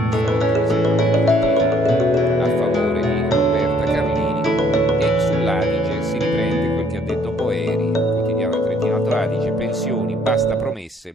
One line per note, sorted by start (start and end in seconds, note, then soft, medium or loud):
0.00 1.54 A2 medium
0.00 1.57 A2 medium
0.00 1.57 E3 medium
0.00 1.57 C#4 medium
0.12 0.69 E3 soft
0.12 0.28 A4 medium
0.28 0.42 B4 medium
0.40 1.54 C#4 soft
0.40 0.57 C#5 medium
0.55 0.62 G#4 medium
0.70 1.28 E3 soft
0.70 0.86 A4 medium
0.85 0.91 B4 medium
0.99 1.56 E4 medium
0.99 1.13 C#5 medium
1.14 1.29 D5 medium
1.28 1.58 E3 soft
1.28 1.43 E5 medium
1.43 1.58 C#5 medium
1.57 3.28 E2 medium
1.57 3.27 E2 medium
1.57 3.28 B2 medium
1.57 3.28 G#3 medium
1.57 1.73 B4 medium
1.72 1.87 A4 medium
1.85 2.44 B2 soft
1.85 2.01 G#4 medium
2.00 2.16 F#4 medium
2.14 3.27 E3 soft
2.14 2.97 G#4 medium
2.45 3.02 B2 soft
2.74 3.29 G#3 medium
3.03 3.30 B2 soft
3.31 5.01 D2 medium
3.31 5.01 A2 medium
3.31 4.99 D3 medium
3.31 6.17 E3 medium
3.31 4.41 C#5 medium
3.59 4.14 A3 soft
3.87 4.99 D4 medium
4.15 4.73 A3 soft
4.44 5.00 E4 medium
4.44 4.60 A4 medium
4.59 4.74 B4 medium
4.74 5.02 A3 soft
4.74 4.88 C#5 medium
4.89 5.03 B4 medium
5.02 6.79 E2 medium
5.02 6.19 C#3 medium
5.02 5.60 E3 medium
5.02 6.19 A3 medium
5.02 6.46 C#5 medium
5.33 5.90 C#4 soft
5.62 6.19 E3 soft
5.91 6.19 C#4 soft
6.21 6.78 E3 medium
6.51 6.80 B3 soft
6.79 10.23 A2 medium
6.79 8.52 E3 medium
6.79 8.52 B3 medium
7.09 7.39 A4 medium
7.39 7.65 B4 medium
7.67 7.97 A4 medium
7.95 8.55 C#5 medium
8.53 10.25 D3 medium
8.53 10.25 F3 medium
8.53 10.25 A3 medium
8.53 8.83 B4 medium
8.82 9.09 A4 medium
9.11 9.94 D5 medium
10.26 10.76 B2 medium
10.26 10.76 F#3 medium
10.26 10.76 D4 medium
10.26 10.76 C#5 medium